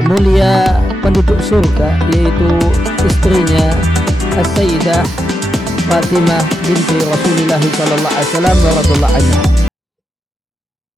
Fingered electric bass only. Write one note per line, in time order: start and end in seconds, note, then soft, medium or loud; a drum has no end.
0.17 muted fingered electric bass stroke soft
0.30 0.38 B1 medium
0.42 0.58 B2 medium
0.66 0.82 E1 loud
1.03 1.11 E1 medium
1.28 1.36 E2 medium
1.52 1.60 E1 medium
1.77 1.84 E1 loud
1.88 2.04 E2 medium
2.37 2.53 D#1 medium
2.61 2.77 E1 loud
2.98 3.06 E1 medium
3.10 muted fingered electric bass stroke soft
3.23 3.31 E2 loud
3.47 3.55 E1 medium
3.72 3.79 E1 loud
3.83 3.99 E2 loud
4.32 4.64 E1 medium
4.94 5.01 E1 medium
5.05 muted fingered electric bass stroke soft
5.18 5.26 E2 medium
5.42 5.50 G1 medium
5.67 5.74 E1 loud
5.78 5.95 E2 loud
6.27 6.43 D#1 medium
6.51 6.68 E2 loud
6.89 6.96 E2 loud
7.13 7.21 E3 loud
7.38 7.45 E2 medium
7.62 7.70 E2 loud
7.74 7.90 E3 loud
8.22 8.39 D#2 medium
8.47 8.63 E2 loud
8.84 8.92 E2 loud
9.20 9.36 E2 loud
9.44 9.60 E3 loud